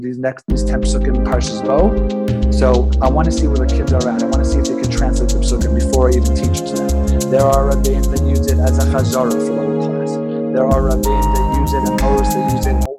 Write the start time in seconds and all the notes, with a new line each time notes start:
0.48 G#1 G#3 C4 D#4 G4, high conga, cabasa
0.53 C5
0.69 cabasa
0.82 G#1, cabasa
1.01 cabasa
1.15 cabasa
1.32 C2, high conga, cabasa
1.46 cabasa
1.62 G#3 D#4 G4, cabasa
1.66 C5
1.78 G#1, cabasa
1.96 G#1, cabasa
2.10 cabasa
2.28 low conga, cabasa
2.42 C2, cabasa
2.61 cabasa
2.74 A#3 C#4 E4, cabasa
2.92 cabasa
3.03 C2 A#3 C#4 E4, high conga, cabasa
3.08 C5
3.24 cabasa
3.37 C2, cabasa
3.56 cabasa
3.69 cabasa
3.87 E2, high conga, cabasa
4.01 cabasa
4.17 A#3 C#4 E4, cabasa
4.22 C5
4.33 C2, cabasa
4.51 C2, cabasa
4.65 cabasa
4.84 low conga, cabasa
4.97 G1, cabasa
5.16 cabasa
5.29 cabasa
5.48 cabasa
5.59 C#2 C#3 G#3 C#4 F4 C5, high conga, cabasa
5.63 C5
5.80 cabasa
5.93 C#2, cabasa
6.12 cabasa
6.25 cabasa
6.43 F2, high conga, cabasa
6.57 cabasa
6.73 G#3 C#4 F4 C5, cabasa
6.89 C#2, cabasa
7.07 C#2, cabasa
7.21 cabasa
7.39 low conga, cabasa
7.52 G#1, cabasa
7.72 cabasa
7.85 cabasa
8.03 cabasa
8.14 D#2 D#3 A#3 C#4 D#4 G#4 C#5, high conga, cabasa
8.35 cabasa
8.48 D#2, cabasa
8.67 cabasa
8.81 cabasa
8.98 G#2, high conga, cabasa
9.12 cabasa
9.29 A#3 D#4 G#4 C#5, cabasa
10.69 G#1 D#3 G#3 C4 D#4 G4, kick, high conga, cabasa
10.73 C5
10.91 cabasa
11.03 G#1 A#5, cabasa
11.22 cabasa
11.36 cabasa
11.52 C2, high conga, cabasa
11.67 kick, cabasa
11.83 G3 G#3 D#4, cabasa
11.87 C5
11.98 G#1 G#5, finger snap, cabasa
12.17 G#1, cabasa
12.31 cabasa
12.48 low conga, cabasa
12.62 C2 G5, cabasa
12.82 cabasa